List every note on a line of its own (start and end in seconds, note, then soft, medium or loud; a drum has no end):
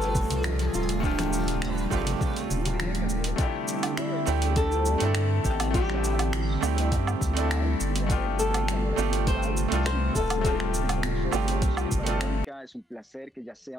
0.00 0.25 G1 loud
0.00 3.35 C3 medium
0.00 3.35 G3 medium
0.00 1.00 A3 medium
0.00 3.35 A3 medium
0.00 1.02 C4 medium
0.00 1.03 D4 medium
0.00 1.05 F4 medium
0.00 3.35 F4 medium
0.00 1.07 G4 loud
0.00 0.77 A4 loud
0.00 high bongo medium
0.00 shaker soft
0.15 kick loud
0.15 low conga medium
0.15 shaker medium
0.30 0.69 C2 loud
0.30 open hi-hat medium
0.30 low conga medium
0.30 shaker soft
0.44 finger snap loud
0.44 high bongo medium
0.44 high conga medium
0.44 shaker soft
0.59 open hi-hat soft
0.74 1.87 D1 medium
0.74 1.03 F4 medium
0.74 high bongo medium
0.74 shaker medium
0.89 open hi-hat medium
0.89 shaker soft
1.00 1.87 A3 medium
1.00 1.87 C4 medium
1.00 1.88 D4 medium
1.00 2.76 D4 medium
1.00 kick loud
1.00 shaker soft
1.05 1.89 F4 medium
1.05 1.90 G4 medium
1.19 finger snap soft
1.19 open hi-hat soft
1.19 high bongo medium
1.19 high conga medium
1.19 shaker soft
1.33 shaker medium
1.48 open hi-hat medium
1.48 high bongo medium
1.48 shaker soft
1.62 finger snap loud
1.62 shaker soft
1.78 shaker soft
1.90 2.15 G1 loud
1.90 2.06 A3 medium
1.90 2.07 C4 medium
1.90 2.07 D4 medium
1.90 2.08 F4 medium
1.90 2.08 G4 loud
1.90 kick medium
1.90 high bongo medium
1.90 shaker medium
2.07 open hi-hat medium
2.07 high conga medium
2.07 low conga medium
2.07 shaker soft
2.21 kick loud
2.21 high bongo medium
2.21 shaker soft
2.36 open hi-hat soft
2.36 shaker soft
2.50 3.34 D1 medium
2.50 low conga medium
2.50 shaker medium
2.65 open hi-hat medium
2.65 high bongo medium
2.65 low conga medium
2.65 shaker soft
2.80 finger snap loud
2.80 high conga medium
2.80 shaker soft
2.95 open hi-hat soft
2.95 high bongo medium
3.09 shaker medium
3.24 open hi-hat medium
3.24 shaker soft
3.36 8.05 D3 medium
3.36 12.45 G3 medium
3.36 4.22 A3 medium
3.36 4.23 C4 medium
3.36 8.05 C4 medium
3.36 4.24 D4 medium
3.36 8.05 E4 medium
3.36 kick loud
3.36 open hi-hat soft
3.36 shaker soft
3.41 4.25 E4 medium
3.41 4.25 G4 medium
3.68 shaker medium
3.83 open hi-hat medium
3.83 low woodblock medium
3.83 shaker soft
3.97 4.58 E4 medium
3.97 finger snap loud
3.97 open hi-hat soft
3.97 shaker soft
4.26 4.96 D2 loud
4.26 4.42 A3 medium
4.26 4.42 C4 medium
4.26 4.43 D4 medium
4.26 4.43 E4 medium
4.26 4.43 G4 loud
4.26 shaker medium
4.42 open hi-hat medium
4.42 shaker soft
4.56 5.45 A4 loud
4.56 kick loud
4.56 open hi-hat soft
4.56 shaker soft
4.72 shaker soft
4.86 shaker medium
4.98 5.40 G2 loud
4.98 5.69 A3 medium
4.98 5.70 C4 medium
4.98 5.71 D4 medium
4.98 open hi-hat medium
4.98 shaker soft
5.03 5.72 E4 medium
5.03 5.72 A4 loud
5.15 finger snap loud
5.15 open hi-hat soft
5.15 shaker soft
5.45 6.57 A1 loud
5.45 5.73 G4 medium
5.45 kick medium
5.45 shaker medium
5.60 open hi-hat medium
5.60 low woodblock medium
5.60 shaker soft
5.71 6.57 A3 medium
5.71 6.58 C4 medium
5.71 6.59 D4 medium
5.71 6.88 G4 medium
5.71 kick loud
5.71 open hi-hat soft
5.75 6.60 E4 medium
5.75 6.61 G4 loud
5.75 shaker soft
5.90 finger snap soft
6.04 shaker medium
6.19 open hi-hat medium
6.19 low woodblock medium
6.19 shaker soft
6.33 finger snap loud
6.33 open hi-hat soft
6.33 shaker soft
6.61 6.93 D2 loud
6.61 6.77 A3 medium
6.61 6.77 C4 medium
6.61 6.78 D4 medium
6.61 6.78 E4 medium
6.61 6.79 G4 loud
6.61 low woodblock medium
6.61 shaker medium
6.78 open hi-hat medium
6.78 shaker soft
6.92 7.15 G2 medium
6.92 kick loud
6.92 open hi-hat soft
6.92 shaker soft
7.07 low woodblock medium
7.07 shaker soft
7.21 7.75 D2 loud
7.21 kick medium
7.21 shaker medium
7.33 8.04 A3 medium
7.33 8.05 C4 medium
7.33 8.06 D4 medium
7.33 open hi-hat medium
7.33 shaker soft
7.39 8.07 E4 medium
7.39 8.08 A4 medium
7.51 finger snap loud
7.51 open hi-hat soft
7.51 shaker soft
7.80 8.93 G1 medium
7.80 shaker medium
7.96 open hi-hat medium
7.96 shaker soft
8.06 12.45 C3 medium
8.06 8.93 A3 medium
8.06 12.45 A3 medium
8.06 8.93 C4 medium
8.06 8.94 D4 medium
8.06 12.45 F4 medium
8.06 kick loud
8.06 open hi-hat soft
8.06 shaker soft
8.12 8.95 F4 medium
8.12 8.96 G4 medium
8.39 9.27 A4 medium
8.39 shaker medium
8.54 open hi-hat medium
8.54 low woodblock medium
8.54 shaker soft
8.68 finger snap loud
8.68 open hi-hat soft
8.68 shaker soft
8.96 9.66 G1 loud
8.96 9.12 A3 medium
8.96 9.13 C4 medium
8.96 9.13 D4 medium
8.96 9.14 F4 medium
8.96 9.14 G4 loud
8.96 shaker medium
9.13 open hi-hat medium
9.13 shaker soft
9.27 9.82 C5 loud
9.27 kick loud
9.27 open hi-hat soft
9.27 shaker soft
9.43 shaker soft
9.57 shaker medium
9.68 10.10 C2 loud
9.68 10.40 A3 medium
9.68 10.40 C4 medium
9.68 10.41 D4 medium
9.68 open hi-hat medium
9.68 shaker soft
9.73 10.42 F4 medium
9.73 10.43 A4 loud
9.86 10.15 C5 loud
9.86 finger snap loud
9.86 open hi-hat soft
9.86 shaker soft
10.15 11.28 D1 loud
10.15 10.46 A4 medium
10.15 kick medium
10.15 shaker medium
10.30 open hi-hat medium
10.30 low woodblock medium
10.30 shaker soft
10.41 11.28 A3 medium
10.41 11.29 C4 medium
10.41 11.29 D4 medium
10.41 12.17 G4 medium
10.41 kick loud
10.41 open hi-hat soft
10.41 shaker soft
10.46 11.30 F4 medium
10.46 11.31 G4 medium
10.60 finger snap soft
10.74 shaker medium
10.89 open hi-hat medium
10.89 low woodblock medium
10.89 shaker soft
11.03 finger snap loud
11.03 open hi-hat soft
11.03 shaker soft
11.31 11.63 G1 loud
11.31 11.48 A3 medium
11.31 11.48 C4 medium
11.31 11.48 D4 medium
11.31 11.49 F4 medium
11.31 11.49 G4 loud
11.31 low woodblock medium
11.31 shaker medium
11.48 open hi-hat soft
11.48 shaker soft
11.62 11.86 C2 medium
11.62 kick loud
11.62 open hi-hat soft
11.62 shaker soft
11.77 low woodblock medium
11.77 shaker soft
11.91 12.45 G1 medium
11.91 kick medium
11.91 shaker medium
12.03 12.45 A3 medium
12.03 12.45 C4 medium
12.03 12.45 D4 medium
12.03 open hi-hat soft
12.03 shaker soft
12.09 12.45 F4 medium
12.09 12.45 A4 medium
12.21 finger snap loud
12.21 open hi-hat soft
12.21 shaker soft